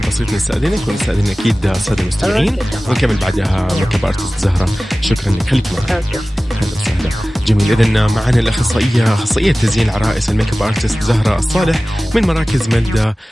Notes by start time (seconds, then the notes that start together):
Already playing: G#1
0.03 G#2, kick, snare, clap, closed hi-hat, tambourine, high conga, shaker
0.16 closed hi-hat, shaker
0.28 G#1 F#2, snare, open hi-hat, tambourine, high conga, shaker
0.41 snare, closed hi-hat, shaker
0.52 kick, snare, closed hi-hat, tambourine, high conga, shaker
0.65 G#3, cross-stick, snare, closed hi-hat, tambourine, shaker
0.77 F#1 G#2, snare, mid tom, open hi-hat, high conga, shaker
0.89 C#3, cross-stick, snare, closed hi-hat, tambourine, shaker
1.01 B3, kick, snare, clap, closed hi-hat, shaker
1.14 G#2, snare, closed hi-hat, high conga, shaker
1.25 G#1, snare, open hi-hat, tambourine, shaker
1.38 G#3, snare, closed hi-hat, high conga, shaker
1.50 G#1 G#2, kick, closed hi-hat, tambourine, shaker
1.63 G#2, snare, closed hi-hat, high conga, shaker
1.74 G#2, snare, open hi-hat, shaker
1.87 G#1 G#2, cross-stick, closed hi-hat, mid tom, shaker
1.98 G#2, kick, snare, clap, closed hi-hat, tambourine, high conga, shaker
2.12 G#2, snare, closed hi-hat, shaker
2.23 G#1 D#3, open hi-hat, tambourine, high conga, shaker
2.36 closed hi-hat, shaker
2.47 kick, closed hi-hat, tambourine, high conga, shaker
2.60 G#2, cross-stick, snare, closed hi-hat, shaker
2.72 F#1 G#2, open hi-hat, tambourine, high conga, shaker
2.85 G#2, closed hi-hat, shaker
2.96 kick, snare, clap, closed hi-hat, tambourine, shaker
3.09 F#1 D#3, snare, closed hi-hat, high conga, shaker
3.21 G#2, open hi-hat, tambourine, shaker
3.34 closed hi-hat, high conga, shaker
3.45 G#1 G#2, kick, closed hi-hat, tambourine, shaker
3.58 closed hi-hat, high conga, shaker
3.69 D#3, open hi-hat, tambourine, shaker
3.82 G#1 G#2, cross-stick, snare, closed hi-hat, mid tom, shaker
3.93 kick, snare, clap, closed hi-hat, tambourine, high conga, shaker
4.07 closed hi-hat, shaker
4.18 G#1 F#2, open hi-hat, tambourine, high conga, shaker
4.31 snare, closed hi-hat, shaker
4.43 kick, closed hi-hat, tambourine, high conga, shaker
4.55 G#3, snare, closed hi-hat, shaker
4.67 F#1 G#2, mid tom, open hi-hat, tambourine, high conga, shaker
4.80 cross-stick, snare, closed hi-hat, shaker
4.91 D#3, kick, snare, clap, closed hi-hat, tambourine, shaker
5.04 F#1 F#3, snare, closed hi-hat, high conga, shaker
5.16 snare, open hi-hat, tambourine, shaker
5.29 G#2, closed hi-hat, high conga, shaker
5.40 G#1 G#2, kick, closed hi-hat, tambourine, shaker
5.53 G#2, snare, closed hi-hat, high conga, shaker
5.64 G#2, snare, open hi-hat, shaker
5.77 G#1 G#2, cross-stick, closed hi-hat, mid tom, shaker
5.88 G#2, kick, snare, clap, closed hi-hat, tambourine, high conga, shaker
6.01 G#2, snare, closed hi-hat, shaker
6.13 G#1 D#3, open hi-hat, tambourine, high conga, shaker
6.26 closed hi-hat, shaker
6.37 kick, closed hi-hat, tambourine, high conga, shaker
6.51 G#2, cross-stick, snare, closed hi-hat, shaker
6.62 F#1 G#2, open hi-hat, tambourine, high conga, shaker
6.75 G#2, closed hi-hat, shaker
6.86 kick, snare, clap, closed hi-hat, tambourine, shaker
6.99 F#1 D#3, snare, closed hi-hat, high conga, shaker
7.11 G#2, open hi-hat, tambourine, shaker
7.24 closed hi-hat, high conga, shaker
7.35 G#1 G#2, kick, closed hi-hat, tambourine, shaker
7.48 closed hi-hat, high conga, shaker
7.59 D#3, snare, open hi-hat, tambourine, shaker
7.72 G#1 G#2, cross-stick, snare, closed hi-hat, mid tom, shaker
7.84 G#2, kick, snare, clap, closed hi-hat, tambourine, high conga, shaker
7.97 closed hi-hat, shaker
8.08 G#1 F#2, open hi-hat, tambourine, high conga, shaker
8.21 snare, closed hi-hat, shaker
8.33 kick, closed hi-hat, tambourine, high conga, shaker
8.46 G#3, cross-stick, snare, closed hi-hat, shaker
8.57 D#2 G#2, snare, mid tom, open hi-hat, tambourine, high conga, shaker
8.70 G#3, cross-stick, snare, closed hi-hat, tambourine, shaker
8.82 G#2, snare, clap, closed hi-hat, tambourine, shaker
8.94 G#2, snare, closed hi-hat, tambourine, high conga, shaker
9.06 snare, open hi-hat, tambourine, shaker
9.19 A#2, snare, closed hi-hat, high conga, shaker
9.30 G#1 G#2, kick, closed hi-hat, tambourine, shaker
9.43 G#2, snare, closed hi-hat, high conga, shaker
9.55 G#2, snare, open hi-hat, shaker
9.68 G#1 G#2, cross-stick, closed hi-hat, mid tom, shaker
9.79 G#2, kick, snare, clap, closed hi-hat, tambourine, high conga, shaker
9.91 G#2, snare, closed hi-hat, shaker
10.03 G#1 D#3, open hi-hat, tambourine, high conga, shaker
10.16 closed hi-hat, shaker
10.28 kick, closed hi-hat, tambourine, high conga, shaker
10.41 G#2, cross-stick, snare, closed hi-hat, shaker
10.52 F#1 G#2, open hi-hat, tambourine, high conga, shaker
10.65 G#2, closed hi-hat, shaker
10.77 kick, snare, clap, closed hi-hat, tambourine, shaker
10.90 F#1 D#3, snare, closed hi-hat, high conga, shaker
11.01 G#2, open hi-hat, tambourine, shaker
11.14 closed hi-hat, high conga, shaker
11.25 G#1 G#2, kick, closed hi-hat, tambourine, shaker
11.39 closed hi-hat, high conga, shaker
11.50 D#3, open hi-hat, tambourine, shaker
11.63 G#1 G#2, cross-stick, snare, closed hi-hat, mid tom, shaker
11.74 G#2, kick, snare, clap, closed hi-hat, tambourine, high conga, shaker
11.87 closed hi-hat, shaker
11.99 G#1 F#2, open hi-hat, tambourine, high conga, shaker
12.11 snare, closed hi-hat, shaker
12.23 kick, closed hi-hat, tambourine, high conga, shaker
12.35 G#3, snare, closed hi-hat, shaker
12.47 F#1 G#2, mid tom, open hi-hat, tambourine, high conga, shaker
12.60 cross-stick, snare, closed hi-hat, shaker
12.72 D#3, kick, snare, clap, closed hi-hat, tambourine, shaker
12.85 F#1 F#3, snare, closed hi-hat, high conga, shaker
12.96 snare, open hi-hat, tambourine, shaker